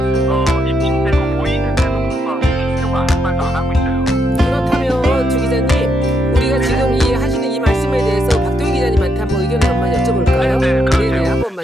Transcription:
0.00 1.42 C2 loud
0.00 2.43 C3 medium
0.00 0.44 C4 medium
0.00 0.79 G4 medium
0.14 1.12 A#3 medium
0.14 tambourine medium
0.47 1.76 E4 medium
0.47 1.09 E4 medium
0.47 kick loud
0.47 clap loud
0.80 1.44 G4 medium
0.80 tambourine medium
1.13 2.09 A#3 medium
1.13 1.74 D4 medium
1.13 kick medium
1.45 2.08 G1 medium
1.45 2.43 G4 medium
1.45 tambourine medium
1.78 2.41 C4 medium
1.78 2.50 E4 medium
1.78 kick loud
1.78 clap loud
2.10 2.50 A#3 medium
2.10 tambourine medium
2.42 4.04 F1 medium
2.42 5.05 F3 medium
2.42 4.35 C4 medium
2.42 3.40 A4 medium
2.42 kick loud
2.77 3.75 C4 medium
2.77 tambourine medium
3.09 4.37 F4 medium
3.09 kick loud
3.09 clap loud
3.41 4.06 A4 medium
3.41 tambourine medium
3.75 4.72 C4 medium
3.75 kick medium
4.07 4.38 C2 medium
4.07 5.04 A4 medium
4.07 clap medium
4.07 tambourine medium
4.38 4.70 A1 medium
4.38 5.11 F4 medium
4.38 4.71 F4 medium
4.38 kick loud
4.38 snare medium
4.72 5.03 A#1 medium
4.72 5.38 C4 medium
4.72 4.81 F4 medium
4.72 snare medium
4.89 snare medium
5.04 6.65 C2 loud
5.04 7.66 C3 medium
5.04 5.66 E4 medium
5.04 6.01 G4 medium
5.04 kick loud
5.38 6.33 A#3 medium
5.38 tambourine medium
5.70 6.36 D4 medium
5.70 7.00 E4 medium
5.70 kick loud
5.70 clap loud
6.02 6.68 G4 medium
6.02 tambourine medium
6.35 7.32 A#3 medium
6.35 7.66 C4 medium
6.35 kick loud
6.69 7.30 G1 medium
6.69 7.66 G4 medium
6.69 tambourine medium
7.01 7.73 E4 medium
7.01 kick loud
7.01 clap loud
7.33 7.73 A#3 medium
7.33 tambourine medium
7.66 9.26 B1 medium
7.66 10.27 B3 medium
7.66 9.68 D4 medium
7.66 8.63 G4 medium
7.66 kick loud
7.99 8.96 D4 medium
7.99 tambourine medium
8.32 9.60 F4 medium
8.32 kick loud
8.32 clap loud
8.64 9.29 G4 medium
8.64 tambourine medium
8.97 9.92 D4 medium
8.97 kick loud
9.29 9.60 D2 medium
9.29 10.27 G4 medium
9.29 tambourine medium
9.62 9.92 B1 medium
9.62 10.24 B3 medium
9.62 10.34 F4 medium
9.62 kick loud
9.62 clap loud
9.93 10.26 B1 loud
9.93 10.33 D4 medium
9.93 tambourine medium
10.26 11.44 C2 medium
10.26 11.44 C3 medium
10.26 10.93 C4 medium
10.26 11.24 G4 medium
10.26 kick loud
10.60 11.44 A#3 medium
10.60 tambourine medium
10.92 11.44 E4 medium
10.92 kick loud
10.92 clap loud
11.25 11.44 G4 medium
11.25 tambourine medium

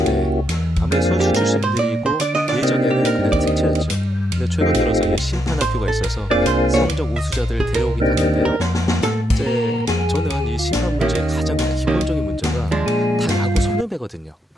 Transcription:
0.00 0.40 A#3 medium
0.00 0.40 C#4 medium
0.00 0.40 E4 medium
0.00 0.40 F#4 medium
0.00 0.41 G4 medium
0.06 0.48 C#2 medium
0.06 ride medium
0.49 0.90 E2 medium
0.49 snare soft
0.49 hi-hat pedal medium
0.49 ride medium
0.76 kick medium
0.76 ride soft
0.90 1.32 F2 medium
0.90 1.56 A#3 medium
0.90 1.56 C4 medium
0.90 1.57 D4 medium
0.90 1.57 F4 medium
0.90 1.57 G#4 medium
0.90 ride medium
1.20 1.34 G4 medium
1.33 1.75 G#2 medium
1.33 1.62 A#4 medium
1.33 hi-hat pedal medium
1.33 ride medium
1.62 1.77 C5 medium
1.62 ride soft
1.76 2.03 A#2 medium
1.76 2.05 D5 medium
1.76 ride medium
2.05 2.12 A#2 soft
2.05 2.20 C5 medium
2.20 2.61 D3 medium
2.20 2.34 D5 medium
2.20 hi-hat pedal medium
2.20 ride medium
2.34 2.48 D#5 loud
2.34 snare soft
2.48 2.63 D5 medium
2.48 snare soft
2.48 ride soft
2.62 3.03 C3 medium
2.62 3.82 A#3 medium
2.62 3.82 C4 medium
2.62 3.81 D4 medium
2.62 3.82 D#4 medium
2.62 3.82 G4 medium
2.62 2.90 D#5 medium
2.62 ride medium
2.91 3.06 G4 medium
3.04 3.18 A#2 medium
3.04 3.32 A#4 medium
3.04 hi-hat pedal medium
3.04 ride medium
3.19 3.33 G2 medium
3.32 3.46 D#2 medium
3.32 3.47 D5 medium
3.32 kick medium
3.32 ride soft
3.47 3.89 D#2 medium
3.47 4.18 D#5 medium
3.47 ride medium
3.75 ride soft
3.90 4.32 G2 medium
3.90 hi-hat pedal medium
3.90 ride medium
4.32 4.74 F2 medium
4.32 ride medium
4.61 5.15 A3 medium
4.61 5.15 C4 medium
4.61 5.15 D#4 medium
4.61 5.15 F4 medium
4.61 5.16 G4 medium
4.75 4.89 A#1 medium
4.75 hi-hat pedal medium
4.75 ride medium
4.90 5.04 A1 medium
5.03 5.17 F1 medium
5.03 ride soft
5.17 5.60 C2 medium
5.17 ride medium
5.32 snare soft
5.46 snare medium
5.61 6.03 A1 medium
5.61 5.88 C5 medium
5.61 hi-hat pedal medium
5.61 ride medium
5.88 6.03 A4 medium
6.03 6.18 A#1 medium
6.03 6.30 A#4 medium
6.03 ride medium
6.19 6.33 G#1 medium
6.30 6.46 F1 medium
6.30 6.85 A#3 medium
6.30 6.85 C4 medium
6.30 6.85 D4 medium
6.30 6.86 F4 medium
6.30 6.85 G#4 medium
6.30 6.45 D5 loud
6.46 6.87 C2 medium
6.46 6.73 C5 medium
6.46 hi-hat pedal medium
6.46 ride medium
6.74 6.89 C#5 loud
6.74 snare soft
6.89 7.30 D2 medium
6.89 7.16 D5 medium
6.89 ride medium
7.16 7.32 D#5 loud
7.32 7.73 A#1 medium
7.32 7.59 C5 medium
7.32 hi-hat pedal medium
7.32 ride medium
7.60 7.74 G#4 medium
7.60 kick soft
7.74 8.16 C2 medium
7.74 7.92 A#4 medium
7.74 ride medium
8.00 8.55 A#3 medium
8.00 8.56 C4 medium
8.00 8.56 D4 medium
8.00 8.56 D#4 medium
8.00 8.56 G4 medium
8.17 8.43 D#2 medium
8.17 hi-hat pedal medium
8.17 ride medium
8.45 8.52 D#2 soft
8.45 8.61 A#4 medium
8.59 9.01 F2 medium
8.59 9.03 C5 loud
8.59 snare soft
8.74 snare medium
8.88 snare medium
9.02 9.44 A2 medium
9.02 9.20 A4 medium
9.02 snare medium
9.02 hi-hat pedal medium
9.30 kick medium
9.30 crash medium
9.46 9.87 A#2 medium
9.46 9.85 A#4 medium
9.87 10.29 F2 medium
9.87 10.29 G#4 loud
9.87 snare medium
9.87 hi-hat pedal soft
9.87 ride medium
10.15 ride soft
10.30 10.72 D2 medium
10.30 10.56 G#4 medium
10.30 ride medium
10.59 10.72 F4 medium
10.72 11.15 A#1 medium
10.72 10.98 D4 medium
10.72 snare medium
10.72 hi-hat pedal medium
10.72 ride medium
11.01 11.55 D#3 medium
11.01 11.56 A#3 medium
11.01 11.56 C#4 medium
11.01 11.07 E4 medium
11.01 11.56 G4 medium
11.01 ride soft
11.15 11.57 D#2 medium
11.15 12.39 D#4 medium
11.15 ride medium
11.58 11.99 C2 medium
11.58 snare medium
11.58 hi-hat pedal soft
11.58 ride medium
11.87 12.00 D#3 medium
11.87 12.00 A#3 medium
11.87 12.00 C#4 medium
11.87 12.00 G4 medium
12.00 12.27 C#2 medium
12.00 ride medium
12.29 12.37 C#2 soft
12.43 12.84 D#2 medium
12.43 snare medium
12.43 hi-hat pedal medium
12.43 ride medium
12.71 13.26 F3 medium
12.71 13.26 G#3 medium
12.71 13.26 D4 medium
12.71 ride soft
12.86 13.28 A#2 medium
12.86 13.26 G#4 medium
12.86 ride medium
13.28 13.70 G2 medium
13.28 13.56 F4 medium
13.28 snare medium
13.28 hi-hat pedal soft
13.28 ride medium
13.56 13.81 F4 loud
13.56 kick medium
13.56 ride medium
13.71 13.81 G#2 medium

